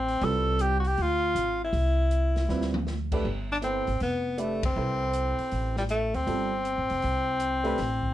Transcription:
Already playing: A1 C4
0.08 open hi-hat
0.21 C2 G3 C4 F4 A4 B4, open hi-hat
0.59 G4, closed hi-hat
0.80 F#4
0.84 G4, open hi-hat
0.98 D2, open hi-hat
1.02 F4
1.35 G#1, closed hi-hat
1.64 E4
1.73 C2, open hi-hat
2.11 closed hi-hat
2.36 snare, open hi-hat
2.49 D2 G3 C4 F4 B4, snare
2.61 snare
2.74 mid tom
2.87 snare
3.12 A3 D4 G4 B4, kick, crash
3.25 G1
3.52 D4
3.62 B3 C4 E4 A4 C5, closed hi-hat
3.87 G#1, open hi-hat
4.00 F1 B3, open hi-hat
4.38 A3 D4 G4 B4, closed hi-hat
4.63 C4, kick, ride
4.76 C2 E4 A4 B4 C5
5.13 closed hi-hat
5.39 muted upright bass stroke, open hi-hat
5.51 A1, open hi-hat
5.76 G3, snare
5.89 A3, closed hi-hat
6.14 D2 C4, open hi-hat
6.27 G1 G3 C4 F4 A4, open hi-hat
6.65 closed hi-hat
6.78 A1
6.90 F1, open hi-hat
7.02 C2, open hi-hat
7.40 closed hi-hat
7.64 A3 D4 G4 B4, open hi-hat
7.78 A1, snare, open hi-hat
8.02 kick

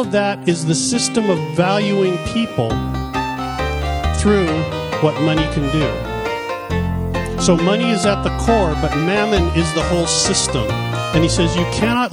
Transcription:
0.03 C3
0.47 D#3 G3 C4 G4
0.71 C4 G4
0.91 D#3 G3 C4 G4
1.15 C4 G4 A4
1.37 D#3 A#4
1.60 B4
1.80 G3 A#3 D#4 G4 C5
2.04 D#4 G4 D#5
2.25 G3 A#3 D#4 G4
2.48 D#4 G4
2.70 C2 C3 G4
2.94 G4
3.13 C2 C3 C4 G4 D#5 G5 A5
3.38 C4 F#5
3.58 D2 D3 C4 G4 C5 D#5 G5
3.83 G4 F5
4.03 D#2 D#3 G4 D#5
4.27 G4 D5
4.47 G2 A#3 G4 C5 D#5 A#5
4.71 D#4 B4
4.92 A2 A#3 G4 A#4 C5 D#5 A#5
5.16 G4 C5
5.36 A#1 A#2 D4 D5
5.60 D#5
5.80 A2 A#3 D4 F4 C5 D5 A#5
6.05 F4 A4
6.25 G2 A#3 F4 A#4 D5 A#5
6.49 F4 C5
6.69 F1 F2 A3 A4
7.14 F3 A3 C4 F4 C5 A5
7.38 C4 F4
7.58 F3 A3 C4 F4 C5 A5
7.83 C4 F5
8.03 C2 C3 C4
8.27 G4
8.47 C3 C4 G4 D#5 G5 A5
8.72 G4 F#5
8.91 D3 C4 G4 D#5 G5
9.16 C5 F5
9.36 D#2 D#3 D#4 D#5
9.60 G4 D5
9.80 D2 A#3 D4 D#4 G4 C5 D#5 A#5
10.04 G4 B4
10.24 C2 C3 A#3 G4 A#4 D#5 A#5
10.49 C5
10.69 A#1 A#2 A#3 D5
10.93 F4 D#5
11.13 A1 A2 A#3 F4 C5 D5 A#5
11.37 D4 A4
11.57 A#1 A#2 A#3 F4 A#4 C5 D5 A#5
11.81 D4 F4

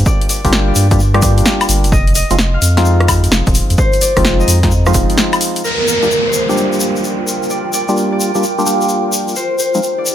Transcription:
Already playing: G3 A#3 D4 F4 G4 A#4 C5
0.06 D5, kick, shaker
0.21 closed hi-hat
0.29 D5, open hi-hat, shaker
0.45 G1 G3 A#3 D4 F4 G4, kick, open hi-hat, shaker
0.52 snare, shaker
0.68 D5
0.75 G2, open hi-hat, shaker
0.91 G3 A#3 D4 F4 G4, kick, closed hi-hat, shaker
0.99 shaker
1.14 G3 A#3 D4 F4 G4, cross-stick, closed hi-hat
1.22 A#3 D4 G4, kick, open hi-hat, shaker
1.38 closed hi-hat, shaker
1.45 snare, shaker
1.61 closed hi-hat, high woodblock, shaker
1.69 G1, open hi-hat, shaker
1.84 F1, closed hi-hat, shaker
1.92 D#5, kick, shaker
2.07 closed hi-hat
2.15 D#5, open hi-hat, shaker
2.30 F1 F3 G#3 C4 D#4 F4, closed hi-hat, shaker
2.39 snare, shaker
2.54 F5
2.62 F2, open hi-hat, shaker
2.77 F3 G#3 C4 D#4 F4, snare, closed hi-hat, shaker
2.85 shaker
3.00 cross-stick, closed hi-hat
3.08 kick, open hi-hat, high woodblock, shaker
3.24 closed hi-hat, shaker
3.32 F1, snare, shaker
3.47 D#1, kick, closed hi-hat, shaker
3.55 open hi-hat, shaker
3.70 F2, closed hi-hat, shaker
3.78 C5, kick, shaker
3.93 closed hi-hat, shaker
4.01 D5, open hi-hat, shaker
4.17 F1 F3 G#3 C4 D#4 F4, kick, cross-stick, open hi-hat, shaker
4.25 snare, shaker
4.40 D#5, shaker
4.48 F2, open hi-hat, shaker
4.63 F3 G#3 C4 D#4 F4, kick, snare, closed hi-hat, shaker
4.71 shaker
4.86 F3 G#3 C4 D#4 F4, cross-stick, closed hi-hat, shaker
4.94 F1, kick, open hi-hat, shaker
5.10 closed hi-hat, shaker
5.18 snare, shaker
5.33 closed hi-hat, high woodblock, shaker
5.41 open hi-hat, shaker
5.56 closed hi-hat, shaker
5.64 F4 A#4, downlifter, shaker
5.82 A#4
5.88 A#4, shaker
6.03 G3 A#3 D4 F4 G4, shaker
6.09 G5, shaker
6.26 C5
6.33 shaker
6.49 G3 A#3 D4 F4 G4, shaker
6.57 shaker
6.73 shaker
6.80 shaker
6.96 shaker
7.04 shaker
7.28 shaker
7.43 shaker
7.50 D5, shaker
7.73 D5, shaker
7.88 G3 A#3 D4 F4 G4, shaker
7.97 shaker
8.12 D5
8.20 shaker
8.35 G3 A#3 D4 F4 G4, shaker
8.43 shaker
8.59 G3 A#3 D4 F4 G4, shaker
8.66 G3 A#3 D4 F4 G4, shaker
8.81 shaker
8.89 shaker
9.13 shaker
9.28 shaker
9.36 D#4 C5, shaker
9.55 G#4, shaker
9.60 C5
9.74 F3 G#3 C4 D#4 F4 F5, shaker
9.83 shaker
9.98 D5
10.06 shaker

